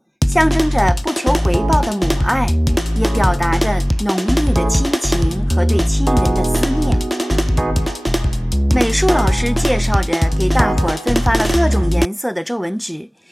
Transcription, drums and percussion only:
0.22 kick, closed hi-hat
0.32 closed hi-hat
0.41 closed hi-hat
0.51 snare
0.60 snare, closed hi-hat
0.78 closed hi-hat
0.89 kick
0.97 closed hi-hat
1.07 snare
1.16 snare, closed hi-hat
1.26 snare
1.35 snare, closed hi-hat
1.45 kick
1.54 kick, closed hi-hat
1.73 kick, closed hi-hat
1.83 snare
1.92 closed hi-hat
2.02 snare
2.10 snare, closed hi-hat
2.21 kick
2.29 closed hi-hat
2.48 closed hi-hat
2.67 kick, closed hi-hat
2.77 snare
2.86 closed hi-hat
2.96 closed hi-hat
3.05 snare
3.15 closed hi-hat
3.24 kick, closed hi-hat
3.34 closed hi-hat
3.42 closed hi-hat
3.53 snare
3.61 snare, closed hi-hat
3.80 closed hi-hat
3.90 kick
3.99 closed hi-hat
4.09 snare
4.18 snare, closed hi-hat
4.28 snare
4.37 snare, closed hi-hat
4.47 kick
4.56 kick, closed hi-hat
4.75 kick, closed hi-hat
4.85 snare
4.93 snare, closed hi-hat
5.04 snare
5.12 snare, closed hi-hat
5.22 kick
5.31 closed hi-hat
5.50 closed hi-hat
5.69 closed hi-hat
5.79 snare
6.07 closed hi-hat
6.17 kick, closed hi-hat
6.25 kick, closed hi-hat
6.36 closed hi-hat
6.44 closed hi-hat
6.55 snare
6.63 snare, closed hi-hat
6.82 closed hi-hat
6.92 kick
7.01 closed hi-hat
7.11 snare
7.20 snare, closed hi-hat
7.30 snare
7.38 snare, closed hi-hat
7.49 kick
7.57 kick, closed hi-hat
7.76 kick, closed hi-hat
7.86 snare
7.95 closed hi-hat
8.05 snare
8.14 snare, closed hi-hat
8.24 kick
8.33 closed hi-hat
8.52 closed hi-hat
8.71 kick, closed hi-hat
8.81 snare
8.90 closed hi-hat
9.00 closed hi-hat
9.09 snare
9.19 closed hi-hat
9.27 kick, closed hi-hat
9.38 closed hi-hat
9.46 closed hi-hat
9.56 snare
9.65 snare, closed hi-hat
9.84 closed hi-hat
9.94 kick
10.03 closed hi-hat
10.13 snare
10.22 kick, closed hi-hat
10.32 closed hi-hat
10.40 closed hi-hat
10.50 snare
10.59 kick, closed hi-hat
10.78 kick, closed hi-hat
10.88 snare
10.97 closed hi-hat
11.07 snare
11.16 snare, closed hi-hat
11.26 kick
11.35 snare, closed hi-hat
11.40 snare, closed hi-hat
11.45 snare, closed hi-hat
11.49 snare, closed hi-hat
11.54 snare, closed hi-hat
11.73 closed hi-hat
11.92 closed hi-hat
12.02 snare, closed hi-hat

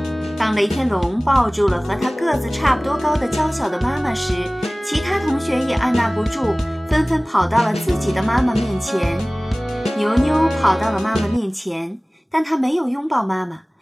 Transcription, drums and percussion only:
0.04 closed hi-hat
0.21 snare, closed hi-hat
0.37 closed hi-hat
0.53 closed hi-hat
0.70 snare, closed hi-hat
0.86 closed hi-hat
1.02 kick, closed hi-hat
1.20 closed hi-hat
1.35 kick, closed hi-hat
1.68 kick, closed hi-hat
1.84 closed hi-hat
2.02 snare, closed hi-hat
2.34 closed hi-hat
2.50 snare, closed hi-hat
2.66 kick, closed hi-hat
2.99 closed hi-hat
3.15 kick, closed hi-hat
3.32 snare, closed hi-hat
3.48 closed hi-hat
3.64 closed hi-hat
3.81 kick, closed hi-hat
3.96 closed hi-hat
4.30 kick, closed hi-hat
4.46 closed hi-hat
4.62 snare, closed hi-hat
4.95 kick, closed hi-hat
5.12 snare, closed hi-hat
5.28 closed hi-hat
5.45 closed hi-hat
5.61 closed hi-hat
5.77 kick, closed hi-hat
5.94 snare, closed hi-hat
6.26 kick, closed hi-hat
6.44 closed hi-hat
6.59 kick, closed hi-hat
6.91 kick, closed hi-hat
7.07 closed hi-hat
7.57 snare
7.74 snare
7.89 kick, closed hi-hat
8.06 snare, closed hi-hat
8.22 closed hi-hat
8.38 kick, closed hi-hat
8.55 snare, closed hi-hat
8.71 closed hi-hat
8.87 closed hi-hat
9.03 kick, closed hi-hat
9.19 closed hi-hat
9.52 kick, closed hi-hat
9.68 closed hi-hat
9.85 snare, closed hi-hat
10.17 kick, closed hi-hat
10.34 closed hi-hat
10.50 closed hi-hat
10.66 closed hi-hat
10.83 closed hi-hat
10.98 closed hi-hat
11.15 snare, closed hi-hat

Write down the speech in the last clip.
当雷天龙抱住了和他个子差不多高的娇小的妈妈时，其他同学也按捺不住，纷纷跑到了自己的妈妈面前。牛牛跑到了妈妈面前，但他没有拥抱妈妈。